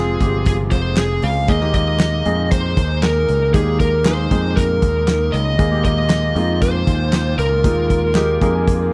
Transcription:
0.00 0.17 F1 medium
0.00 0.16 C3 medium
0.00 1.45 C3 medium
0.00 1.45 F3 medium
0.00 0.20 G#3 medium
0.00 8.93 G#3 medium
0.00 0.20 C4 medium
0.00 0.21 F4 medium
0.00 1.45 F4 medium
0.00 0.46 G#4 medium
0.00 1.49 G#4 medium
0.00 1.50 A#4 medium
0.20 0.68 G1 medium
0.20 1.11 G#3 medium
0.20 1.11 C4 medium
0.20 1.11 F4 medium
0.20 1.11 G4 medium
0.20 kick medium
0.20 closed hi-hat medium
0.46 0.54 G#4 medium
0.46 kick medium
0.46 closed hi-hat medium
0.71 1.19 F1 medium
0.71 0.96 C5 medium
0.71 kick medium
0.71 closed hi-hat medium
0.97 1.24 G#4 medium
0.97 snare loud
0.97 clap medium
0.97 closed hi-hat medium
1.22 1.48 C#2 medium
1.22 1.50 F5 medium
1.22 open hi-hat medium
1.48 2.22 D#2 medium
1.48 2.22 A#2 medium
1.48 8.93 A#2 medium
1.48 8.93 D#3 medium
1.48 1.60 G#3 medium
1.48 1.60 A#3 medium
1.48 1.60 D#4 medium
1.48 5.55 D#4 medium
1.48 1.60 G#4 medium
1.48 1.74 D#5 loud
1.48 kick loud
1.48 closed hi-hat medium
1.61 2.18 G#3 medium
1.61 2.18 A#3 medium
1.61 2.18 D#4 medium
1.61 2.18 G4 medium
1.61 snare soft
1.74 2.51 D#5 medium
1.74 kick medium
1.74 closed hi-hat medium
2.00 snare loud
2.00 clap medium
2.00 closed hi-hat medium
2.25 2.74 F2 medium
2.25 3.16 G#3 medium
2.25 3.16 A#3 medium
2.25 3.16 D#4 medium
2.25 3.16 G#4 medium
2.25 closed hi-hat medium
2.51 3.04 C5 loud
2.51 kick medium
2.51 closed hi-hat medium
2.77 3.25 D#2 medium
2.77 kick medium
2.77 closed hi-hat medium
3.02 3.54 A#4 medium
3.02 snare loud
3.02 clap medium
3.02 closed hi-hat medium
3.28 3.54 C#2 medium
3.28 closed hi-hat medium
3.53 4.27 D#2 loud
3.53 4.27 A#2 medium
3.53 3.99 G#3 medium
3.53 3.99 A#3 medium
3.53 3.99 D#4 medium
3.53 3.99 G4 medium
3.53 3.80 G#4 medium
3.53 kick loud
3.53 closed hi-hat medium
3.80 4.04 A#4 medium
3.80 kick medium
3.80 closed hi-hat medium
4.05 4.28 G#3 medium
4.05 4.28 A#3 medium
4.05 4.28 D#4 medium
4.05 4.28 G#4 medium
4.05 4.58 C5 medium
4.05 snare loud
4.05 clap medium
4.05 closed hi-hat medium
4.31 4.79 F2 medium
4.31 5.22 G#3 medium
4.31 5.22 A#3 medium
4.31 5.22 D#4 medium
4.31 5.22 G#4 medium
4.31 kick medium
4.31 closed hi-hat medium
4.56 5.36 A#4 medium
4.56 kick medium
4.56 closed hi-hat medium
4.82 5.30 D#2 medium
4.82 kick medium
4.82 closed hi-hat medium
5.08 snare loud
5.08 clap medium
5.08 closed hi-hat medium
5.32 5.59 C#2 medium
5.32 5.84 D#5 loud
5.32 closed hi-hat medium
5.58 6.32 D#2 loud
5.58 6.32 A#2 medium
5.58 5.70 G#3 medium
5.58 5.70 A#3 medium
5.58 5.70 D#4 medium
5.58 8.93 F4 medium
5.58 5.71 G#4 medium
5.58 kick loud
5.58 closed hi-hat medium
5.71 6.28 G#3 medium
5.71 6.28 A#3 medium
5.71 6.28 D#4 medium
5.71 6.29 G4 medium
5.85 6.62 D#5 medium
5.85 kick medium
5.85 closed hi-hat medium
6.10 snare loud
6.10 clap medium
6.10 closed hi-hat medium
6.35 6.84 F2 medium
6.35 7.26 G#3 medium
6.35 7.26 A#3 medium
6.35 7.27 D#4 medium
6.35 7.27 F4 medium
6.35 closed hi-hat medium
6.62 7.35 C5 medium
6.62 kick medium
6.62 closed hi-hat medium
6.87 7.35 D#2 medium
6.87 kick medium
6.87 closed hi-hat medium
7.13 snare loud
7.13 clap medium
7.13 closed hi-hat medium
7.38 7.62 C#2 medium
7.38 8.93 A#4 medium
7.38 closed hi-hat medium
7.64 8.37 D#2 medium
7.64 8.37 A#2 medium
7.64 8.10 G#3 medium
7.64 8.10 A#3 medium
7.64 8.10 D#4 medium
7.64 8.10 F4 medium
7.64 kick loud
7.64 closed hi-hat medium
7.90 kick medium
7.90 closed hi-hat medium
8.15 8.38 G#3 medium
8.15 8.39 A#3 medium
8.15 8.39 D#4 medium
8.15 8.39 G4 medium
8.15 snare loud
8.15 clap medium
8.15 closed hi-hat medium
8.41 8.89 F2 medium
8.41 8.93 G#3 medium
8.41 8.93 A#3 medium
8.41 8.93 D#4 medium
8.41 8.93 G#4 medium
8.41 8.53 A#5 medium
8.41 kick medium
8.41 closed hi-hat medium
8.55 8.65 G#5 medium
8.67 8.93 G#5 medium
8.67 kick medium
8.67 closed hi-hat medium

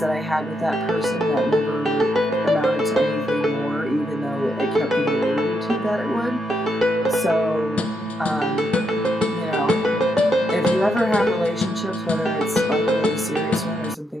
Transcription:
0.08 3.94 A2 medium
0.08 3.94 E3 medium
0.73 0.87 G4 medium
0.89 1.03 A4 medium
1.04 1.19 B4 medium
1.21 1.37 A4 medium
1.37 1.52 C5 medium
1.52 1.82 A4 medium
1.85 2.02 G4 medium
2.00 2.15 A4 medium
2.16 2.31 B4 medium
2.32 2.47 C5 medium
2.47 2.52 D5 loud
2.64 2.79 C5 medium
2.79 2.97 A4 medium
2.96 3.28 C5 loud
3.28 3.44 B4 medium
3.44 3.89 A4 medium
3.94 7.78 A2 medium
3.94 7.78 E3 medium
4.60 4.75 G4 medium
4.75 4.89 A4 medium
4.91 5.05 B4 loud
5.07 5.21 A4 medium
5.22 5.38 C5 medium
5.38 5.67 A4 medium
5.70 5.75 G4 medium
6.50 6.66 G4 medium
6.66 6.83 A4 medium
6.81 7.04 B4 medium
7.05 7.13 C5 medium
7.13 7.30 B4 medium
7.30 7.63 A4 medium
7.78 11.61 A2 medium
7.78 11.61 E3 medium
7.78 riq medium
8.10 riq soft
8.26 riq soft
8.41 8.58 G4 medium
8.58 8.74 A4 medium
8.58 riq soft
8.73 8.78 B4 medium
8.73 riq medium
8.89 9.06 A4 medium
9.05 9.20 C5 medium
9.05 riq soft
9.21 9.51 A4 medium
9.21 riq medium
9.53 9.68 G4 medium
9.53 riq soft
9.69 9.84 A4 loud
9.69 riq medium
9.85 10.00 B4 medium
10.01 10.16 C5 medium
10.01 riq soft
10.17 10.32 D5 loud
10.17 riq soft
10.32 10.48 C5 loud
10.49 10.66 A4 medium
10.49 riq soft
10.65 10.96 C5 loud
10.65 riq medium
10.97 11.12 B4 medium
10.97 riq soft
11.12 11.19 A4 medium
11.12 riq medium
11.20 11.27 B4 medium
11.27 11.59 A4 medium
11.45 riq soft
11.61 13.95 A2 medium
11.61 13.95 E3 medium
11.61 riq medium
11.93 riq soft
12.09 riq medium
12.25 12.42 G4 medium
12.41 12.57 A4 medium
12.41 riq soft
12.56 12.71 B4 medium
12.56 riq medium
12.72 12.89 A4 loud
12.88 13.03 C5 medium
12.88 riq soft
13.04 13.37 A4 medium
13.04 riq medium
13.35 13.51 G4 medium
13.35 riq soft
13.52 riq medium
13.84 riq soft

